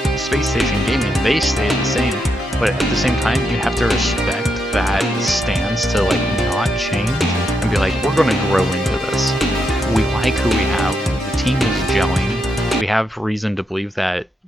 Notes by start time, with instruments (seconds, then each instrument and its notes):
Already playing: analog synth pad C3 C4 D#4 G4, analog polysynth C4 D#4 G4 C5
0.05 analog synth bass C2, synth arpeggio sound G4, lead electric guitar G4, kick, closed hi-hat
0.19 analog polysynth C4 D#4 G4 D5
0.32 analog synth bass C2, synth arpeggio sound D#4, closed hi-hat
0.46 closed hi-hat
0.60 analog synth bass G1, snare, closed hi-hat
0.74 analog polysynth C4 D#4 G4 D#5
0.88 analog synth bass C2, synth arpeggio sound D4, lead electric guitar F4, kick, closed hi-hat
1.01 analog synth bass C2, closed hi-hat
1.15 analog synth bass C2, synth arpeggio sound C4, analog polysynth C4 D#4 G4 D5, analog synth pad F4, lead electric guitar G4, kick, closed hi-hat
1.42 analog synth bass C2, synth arpeggio sound D4, lead electric guitar G4, closed hi-hat
1.56 analog synth bass C2, analog polysynth C4 D#4 G4 D5, closed hi-hat
1.70 analog synth bass C2, synth arpeggio sound D#4, snare, closed hi-hat
1.98 analog synth bass C2, analog polysynth C4 D#4 G4 C5, synth arpeggio sound G4, snare, closed hi-hat
2.11 closed hi-hat
2.25 analog synth bass C2, kick, closed hi-hat
2.39 analog polysynth C4 D#4 G4 D5
2.53 analog synth bass C2, synth arpeggio sound C4, kick, closed hi-hat
2.67 closed hi-hat
2.80 analog synth bass G1, synth arpeggio sound D4, lead electric guitar F4, snare, closed hi-hat
2.94 analog polysynth C4 D#4 G4 D#5
3.08 analog synth bass C2, synth arpeggio sound D#4, lead electric guitar G4, closed hi-hat
3.22 analog synth bass C2, closed hi-hat
3.35 analog synth bass A#1, analog synth pad A#3 G4, analog polysynth A#3 F4 G4 D5, synth arpeggio sound G4, kick, closed hi-hat
3.49 snare
3.63 analog synth bass A#1, synth arpeggio sound F4, closed hi-hat
3.77 analog synth bass A#1, analog polysynth A#3 F4 G4 D5, closed hi-hat
3.90 analog synth bass A#1, snare, closed hi-hat
4.17 analog synth bass A#1, analog polysynth A#3 F4 G4 C5, synth arpeggio sound D4, lead electric guitar A#4, closed hi-hat
4.32 closed hi-hat
4.45 analog synth bass A#1, synth arpeggio sound A#3, kick, closed hi-hat
4.59 analog polysynth A#3 F4 G4 D5
4.73 analog synth bass A#1, synth arpeggio sound D4, closed hi-hat
4.87 closed hi-hat
5.00 analog synth bass A#2, synth arpeggio sound F4, lead electric guitar C5, snare, closed hi-hat
5.14 analog polysynth A#3 F4 G4 F5
5.28 analog synth bass A#1, synth arpeggio sound G4, lead electric guitar D5, kick, closed hi-hat
5.42 analog synth bass A#1, closed hi-hat
5.56 analog synth bass A#1, analog polysynth A#3 F4 G4 D5, kick, closed hi-hat
5.83 analog synth bass A#1, synth arpeggio sound A#3, closed hi-hat
5.97 analog synth bass A#1, analog polysynth A#3 F4 G4 D5, closed hi-hat
6.11 analog synth bass A#1, synth arpeggio sound D4, snare, closed hi-hat
6.38 analog synth bass A#1, analog polysynth A#3 F4 G4 C5, synth arpeggio sound F4, snare, closed hi-hat
6.52 closed hi-hat
6.66 analog synth bass A#1, synth arpeggio sound G4, kick, closed hi-hat
6.79 analog polysynth A#3 F4 G4 D5
6.93 analog synth bass A#1, analog polysynth A#3 F4 G4 D5, synth arpeggio sound F4, kick, closed hi-hat
7.07 analog polysynth A#3 F4 G4 F5, closed hi-hat
7.21 analog synth bass F2, snare, closed hi-hat
7.34 analog polysynth A#3 F4 G4 D5
7.48 analog synth bass A#1, synth arpeggio sound D4, closed hi-hat
7.62 analog synth bass A#1, closed hi-hat
7.76 analog synth bass C2, analog synth pad C3 C4 D#4, analog polysynth C4 D#4 G4 D5, synth arpeggio sound C4, lead electric guitar C5, kick, closed hi-hat
7.90 snare
8.03 analog synth bass C2, synth arpeggio sound D4, lead electric guitar G4, closed hi-hat
8.17 analog synth bass C2, analog polysynth C4 D#4 G4 D5, closed hi-hat
8.30 analog synth bass C2, synth arpeggio sound D#4, snare, closed hi-hat
8.58 analog synth bass C2, analog polysynth C4 D#4 G4 C5, synth arpeggio sound G4, closed hi-hat
8.72 closed hi-hat
8.86 analog synth bass C2, lead electric guitar G4, kick, closed hi-hat
9.00 analog polysynth C4 D#4 G4 D5
9.13 analog synth bass C2, synth arpeggio sound C4, closed hi-hat
9.27 closed hi-hat
9.41 analog synth bass G1, synth arpeggio sound D4, snare, closed hi-hat
9.55 analog polysynth C4 D#4 G4 D#5
9.68 analog synth bass C2, synth arpeggio sound D#4, lead electric guitar F4, kick, closed hi-hat
9.82 analog synth bass C2, closed hi-hat
9.96 analog synth bass C2, analog polysynth C4 D#4 G4 D5, synth arpeggio sound G4, lead electric guitar G4, kick, closed hi-hat
10.23 analog synth bass C2, synth arpeggio sound D#4, lead electric guitar G4, closed hi-hat
10.37 analog synth bass C2, analog polysynth C4 D#4 G4 D5, closed hi-hat
10.51 analog synth bass C2, snare, closed hi-hat
10.79 analog synth bass C2, analog polysynth C4 D#4 G4 C5, synth arpeggio sound D4, snare, closed hi-hat
10.92 closed hi-hat
11.06 analog synth bass C2, synth arpeggio sound C4, kick, closed hi-hat
11.20 analog polysynth C4 D#4 G4 D5
11.34 analog synth bass C2, synth arpeggio sound D4, kick, closed hi-hat
11.47 closed hi-hat
11.61 analog synth bass G1, synth arpeggio sound D#4, lead electric guitar F4, snare, closed hi-hat
11.75 analog polysynth C4 D#4 G4 D#5
11.88 analog synth bass C2, synth arpeggio sound G4, lead electric guitar G4, closed hi-hat
12.02 analog synth bass C2, closed hi-hat
12.16 analog synth bass A#1, analog polysynth A#3 F4 G4 D5, analog synth pad A#3 F5, kick, closed hi-hat
12.30 snare
12.44 analog synth bass A#1, synth arpeggio sound A#3, closed hi-hat
12.57 analog synth bass A#1, analog polysynth A#3 F4 G4 D5, closed hi-hat
12.71 analog synth bass A#1, synth arpeggio sound D4, snare, closed hi-hat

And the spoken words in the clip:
Space Station Gaming, they stayed the same. But at the same time, you have to respect that stance to like not change and be like, we're going to grow into this. We like who we have. The team is gelling. We have reason to believe that